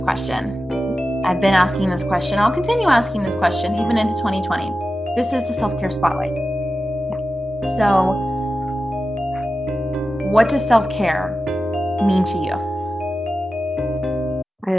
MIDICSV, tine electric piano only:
0, 0, Header, 1, 2, 480
1, 0, Start_track
1, 0, Tempo, 512821
1, 1380, Time_signature, 4, 2, 24, 8
1, 13504, End_track
2, 0, Start_track
2, 0, Title_t, "Tine electric piano"
2, 0, Program_c, 0, 4
2, 0, Control_c, 0, 64, 127
2, 0, Note_on_c, 0, 36, 64
2, 0, Note_on_c, 0, 48, 61
2, 0, Note_on_c, 0, 60, 75
2, 0, Note_on_c, 0, 63, 52
2, 0, Note_on_c, 0, 64, 67
2, 0, Note_on_c, 0, 67, 64
2, 0, Note_on_c, 0, 70, 76
2, 110, Note_off_c, 0, 60, 0
2, 111, Note_off_c, 0, 64, 0
2, 112, Note_off_c, 0, 67, 0
2, 114, Note_off_c, 0, 70, 0
2, 655, Note_on_c, 0, 60, 85
2, 658, Note_on_c, 0, 64, 79
2, 664, Note_on_c, 0, 67, 76
2, 667, Note_on_c, 0, 70, 95
2, 1146, Note_off_c, 0, 60, 0
2, 1148, Note_off_c, 0, 64, 0
2, 1151, Note_off_c, 0, 67, 0
2, 1152, Note_off_c, 0, 70, 0
2, 1342, Note_off_c, 0, 36, 0
2, 1342, Note_off_c, 0, 48, 0
2, 1378, Note_on_c, 0, 62, 66
2, 1381, Note_off_c, 0, 63, 0
2, 1381, Note_on_c, 0, 63, 62
2, 1384, Note_on_c, 0, 36, 59
2, 1384, Note_on_c, 0, 48, 64
2, 1385, Note_on_c, 0, 67, 65
2, 1390, Control_c, 0, 64, 0
2, 1390, Note_on_c, 0, 72, 77
2, 1542, Note_off_c, 0, 62, 0
2, 1543, Note_off_c, 0, 63, 0
2, 1545, Note_off_c, 0, 67, 0
2, 1548, Note_off_c, 0, 72, 0
2, 1571, Control_c, 0, 64, 127
2, 1620, Note_on_c, 0, 62, 72
2, 1621, Note_on_c, 0, 63, 66
2, 1625, Note_on_c, 0, 67, 63
2, 1630, Note_on_c, 0, 72, 84
2, 2272, Note_off_c, 0, 62, 0
2, 2272, Note_off_c, 0, 63, 0
2, 2274, Note_off_c, 0, 67, 0
2, 2277, Note_off_c, 0, 72, 0
2, 3024, Note_off_c, 0, 36, 0
2, 3024, Note_off_c, 0, 48, 0
2, 3054, Note_on_c, 0, 63, 92
2, 3058, Note_on_c, 0, 65, 85
2, 3059, Note_on_c, 0, 41, 80
2, 3062, Note_on_c, 0, 68, 80
2, 3064, Note_on_c, 0, 72, 102
2, 3074, Control_c, 0, 64, 0
2, 3237, Control_c, 0, 64, 127
2, 3441, Note_off_c, 0, 63, 0
2, 3443, Note_off_c, 0, 65, 0
2, 3445, Note_off_c, 0, 68, 0
2, 3446, Note_off_c, 0, 72, 0
2, 3533, Note_on_c, 0, 63, 74
2, 3536, Note_on_c, 0, 65, 67
2, 3541, Note_on_c, 0, 68, 66
2, 3546, Note_on_c, 0, 72, 82
2, 4188, Note_off_c, 0, 63, 0
2, 4190, Note_off_c, 0, 65, 0
2, 4192, Note_off_c, 0, 68, 0
2, 4195, Note_off_c, 0, 72, 0
2, 4942, Note_off_c, 0, 41, 0
2, 5216, Note_on_c, 0, 62, 72
2, 5218, Note_on_c, 0, 63, 66
2, 5221, Note_on_c, 0, 36, 64
2, 5222, Note_on_c, 0, 67, 67
2, 5223, Note_on_c, 0, 48, 64
2, 5227, Note_on_c, 0, 72, 78
2, 5231, Control_c, 0, 64, 0
2, 5381, Note_off_c, 0, 62, 0
2, 5382, Note_off_c, 0, 63, 0
2, 5384, Note_off_c, 0, 67, 0
2, 5386, Note_off_c, 0, 72, 0
2, 5421, Control_c, 0, 64, 127
2, 5457, Note_on_c, 0, 62, 73
2, 5462, Note_on_c, 0, 63, 68
2, 5465, Note_on_c, 0, 67, 70
2, 5468, Note_on_c, 0, 72, 82
2, 6110, Note_off_c, 0, 62, 0
2, 6113, Note_off_c, 0, 63, 0
2, 6114, Note_off_c, 0, 67, 0
2, 6116, Note_off_c, 0, 72, 0
2, 7103, Note_off_c, 0, 36, 0
2, 7104, Note_off_c, 0, 48, 0
2, 7136, Note_on_c, 0, 60, 72
2, 7139, Note_on_c, 0, 36, 64
2, 7139, Note_on_c, 0, 63, 65
2, 7140, Note_on_c, 0, 48, 67
2, 7141, Note_on_c, 0, 68, 70
2, 7146, Note_on_c, 0, 72, 82
2, 7151, Control_c, 0, 64, 0
2, 7301, Note_off_c, 0, 60, 0
2, 7302, Note_off_c, 0, 63, 0
2, 7303, Note_off_c, 0, 68, 0
2, 7306, Note_off_c, 0, 72, 0
2, 7306, Control_c, 0, 64, 127
2, 7377, Note_on_c, 0, 60, 72
2, 7380, Note_on_c, 0, 63, 72
2, 7385, Note_on_c, 0, 68, 72
2, 7387, Note_on_c, 0, 72, 76
2, 8030, Note_off_c, 0, 60, 0
2, 8032, Note_off_c, 0, 63, 0
2, 8034, Note_off_c, 0, 68, 0
2, 8035, Note_off_c, 0, 72, 0
2, 9022, Note_off_c, 0, 36, 0
2, 9023, Note_off_c, 0, 48, 0
2, 9053, Note_on_c, 0, 62, 67
2, 9057, Note_on_c, 0, 63, 66
2, 9059, Note_on_c, 0, 36, 61
2, 9059, Note_on_c, 0, 48, 61
2, 9063, Note_on_c, 0, 67, 66
2, 9065, Note_on_c, 0, 72, 83
2, 9073, Control_c, 0, 64, 0
2, 9219, Note_off_c, 0, 62, 0
2, 9221, Control_c, 0, 64, 127
2, 9222, Note_off_c, 0, 63, 0
2, 9224, Note_off_c, 0, 67, 0
2, 9225, Note_off_c, 0, 72, 0
2, 9298, Note_on_c, 0, 62, 74
2, 9304, Note_on_c, 0, 63, 67
2, 9304, Note_on_c, 0, 67, 67
2, 9308, Note_on_c, 0, 72, 82
2, 9951, Note_off_c, 0, 62, 0
2, 9954, Note_off_c, 0, 63, 0
2, 9954, Note_off_c, 0, 67, 0
2, 9956, Note_off_c, 0, 72, 0
2, 10702, Note_off_c, 0, 36, 0
2, 10702, Note_off_c, 0, 48, 0
2, 10734, Note_on_c, 0, 63, 99
2, 10737, Note_on_c, 0, 65, 90
2, 10740, Note_on_c, 0, 41, 78
2, 10740, Note_on_c, 0, 68, 87
2, 10745, Note_on_c, 0, 72, 101
2, 10750, Control_c, 0, 64, 0
2, 10893, Control_c, 0, 64, 127
2, 11121, Note_off_c, 0, 63, 0
2, 11122, Note_off_c, 0, 65, 0
2, 11124, Note_off_c, 0, 68, 0
2, 11126, Note_off_c, 0, 72, 0
2, 11218, Note_on_c, 0, 63, 75
2, 11221, Note_on_c, 0, 65, 67
2, 11225, Note_on_c, 0, 68, 64
2, 11228, Note_on_c, 0, 72, 77
2, 11871, Note_off_c, 0, 63, 0
2, 11872, Note_off_c, 0, 65, 0
2, 11874, Note_off_c, 0, 68, 0
2, 11876, Note_off_c, 0, 72, 0
2, 12622, Note_off_c, 0, 41, 0
2, 12892, Note_on_c, 0, 62, 70
2, 12898, Note_on_c, 0, 48, 67
2, 12898, Note_on_c, 0, 63, 68
2, 12899, Note_on_c, 0, 36, 67
2, 12900, Note_on_c, 0, 67, 65
2, 12903, Note_on_c, 0, 72, 84
2, 12912, Control_c, 0, 64, 0
2, 13059, Note_off_c, 0, 62, 0
2, 13062, Note_off_c, 0, 63, 0
2, 13063, Note_off_c, 0, 67, 0
2, 13064, Note_off_c, 0, 72, 0
2, 13099, Control_c, 0, 64, 127
2, 13133, Note_on_c, 0, 60, 76
2, 13135, Note_on_c, 0, 63, 65
2, 13139, Note_on_c, 0, 67, 68
2, 13144, Note_on_c, 0, 72, 82
2, 13504, Note_off_c, 0, 36, 0
2, 13504, Note_off_c, 0, 48, 0
2, 13504, Note_off_c, 0, 60, 0
2, 13504, Note_off_c, 0, 63, 0
2, 13504, Note_off_c, 0, 67, 0
2, 13504, Note_off_c, 0, 72, 0
2, 13504, End_track
0, 0, End_of_file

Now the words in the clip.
question mm-hmm. I've been asking this question. I'll continue asking this question even into 2020. This is the self care spotlight. So, what does self care mean to you? I